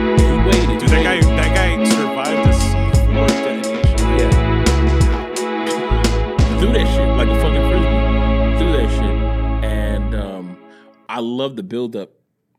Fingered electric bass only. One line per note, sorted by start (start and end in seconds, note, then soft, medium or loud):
0.39 0.70 A1 medium
1.21 1.71 A1 loud
2.45 2.88 F#1 medium
2.93 3.24 G#1 medium
3.84 3.96 G#1 medium
3.98 4.28 A1 loud
4.32 4.63 A1 loud
4.67 4.97 C#2 loud
5.91 6.21 A1 medium
6.39 10.20 A1 loud